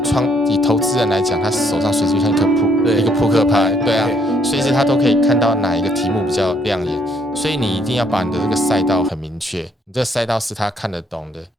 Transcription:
steel-string acoustic guitar
Already playing: D3
0.03 D2 D4
0.78 D3 F#4
1.28 E4
1.53 A2
1.57 D4
2.01 F#3
2.30 E2 E4
2.78 F#2
3.07 G2 D4
3.53 F4
3.80 D3 E4
4.28 B3
4.57 D3 D4
5.05 B3
5.33 D3 B3
5.44 C4
5.82 F4
6.02 F#4
6.09 D2
6.86 D3
7.33 C4
7.60 A2
8.09 F#3
8.37 D3 C4

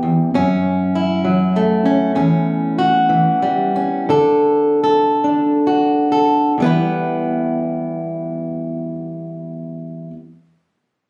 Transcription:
steel-string acoustic guitar
Already playing: E3 B3 G4
0.03 E2
0.34 F#2 C#4
0.95 E4
1.25 F#3
1.56 A3
1.86 C#4
2.15 E2 C#4
2.79 F#4
3.09 E3
3.43 G3
3.76 C#4
4.09 D3 A4
4.84 A4
5.24 D4
5.67 F#4
6.12 A4
6.58 E2 G3
6.62 B3 E4 B4

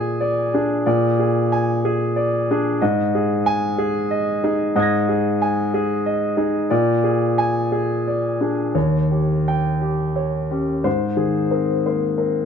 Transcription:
grand piano
Already playing: A#2 G#4 D5 G#5
0.21 D5
0.54 D4 G#4
0.86 A#2 D5
1.19 G#4
1.52 G#5
1.85 G#4
2.16 D5
2.51 D4 G#4
2.81 G#2 D#5
3.15 G#4
3.46 G#5
3.78 G#4
4.11 D#5
4.44 D#4 G#4
4.76 G#2 D#5 D#6
4.80 G#6 A#6
5.09 G#4
5.42 G#5
5.74 G#4
6.06 D#5
6.37 D#4 G#4
6.70 A#2 D5
7.04 G#4
7.38 G#5
7.72 G#4
8.08 D5
8.41 D4 G#4
8.75 D#2 C#5
9.11 G4
9.48 G5
9.81 G4
10.16 C#5
10.51 C#4 G4
10.84 G#2 C5
11.16 D#3 G#4
11.51 C4 A#4
11.86 A#3 C5
12.18 C4 A#4

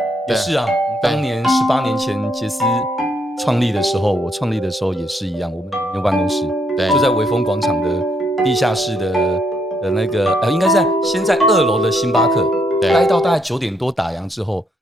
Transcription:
celesta
Already playing: B4 D5 E5 F#5 G5
0.29 D5
0.67 D5 G5
1.06 D5
1.45 C4 G5 C6
1.84 C5
2.23 D5
2.60 C5 G5 B5
2.98 D4 F#5 A5
3.38 C5 F#5
3.76 G4 D5 G5
4.15 B4
4.55 C5
4.94 B4
5.34 D5
5.72 B4 F#5 D6
6.12 D4 D5 A5
6.30 F#4
6.49 D5
6.69 F#4
6.89 D4 D5 B5
7.07 D5
7.27 F#4
7.45 D5
7.63 D4 D5 A5
7.82 F#4
8.01 D5
8.20 F#4
8.38 F#4 A4 F#5
8.57 A4
8.77 D5
8.96 A4
9.15 F#4 D5 A5
9.34 D5
9.52 A4
9.71 D5
9.89 F#4
10.09 A4
10.26 D5 F#5 D6
10.45 A4
10.65 E4 E5 B5
10.84 G4
11.03 B4
11.22 G4
11.40 E4 E5 C#6
11.59 B4
11.78 G4
11.96 B4
12.15 E4 E5 B5
12.34 G4
12.53 B4
12.71 G4
12.90 G4 B4 G5
13.07 G4
13.25 E5

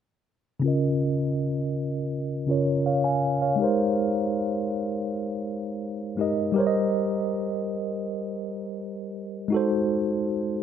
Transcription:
tine electric piano
0.60 C#3 C#4
0.64 F4 A#4 D#5
2.47 C#3 C#4 F4 A#4
2.51 C#5
2.86 C#5 F5
3.04 F5 G#5
3.42 C#5 F5
3.56 G#3 D#4 G4
3.62 A#4 C5
6.17 G#3 D#4 G4 A#4 D#5
6.52 G3 G4
6.56 A#4 C5 C#5
6.67 D#5
9.48 G#3 D#4
9.52 F#4 A4
9.56 C5

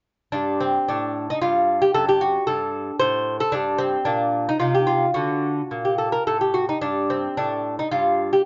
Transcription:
lute
0.32 G2 D4
0.60 C4
0.88 A2 D4
1.30 D#4
1.42 G2 F4
1.82 G4
1.94 F#2 D4 A4
2.09 G4
2.21 F#4
2.47 G2 A4
3.00 A2 C5
3.40 A4
3.52 G2 D4
3.78 C4
4.05 A#2 D4
4.49 D#4
4.60 C3 D#4 F4
4.75 G4
4.87 F4
5.14 D3 D4 F#4
5.71 A#2
5.85 G4
5.98 A4
6.12 A#4
6.27 A2 A4
6.41 G4
6.54 F#4
6.69 D#4
6.81 G2 D4
7.10 C4
7.37 A2 D4
7.79 D#4
7.91 G2 F4
8.33 G4

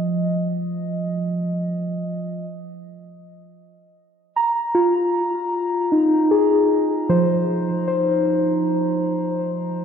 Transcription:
synth keys
Already playing: F3 D#5
4.36 A#5
4.75 F4
5.92 D#4
6.31 G#4
7.09 F3 C5
7.88 C5

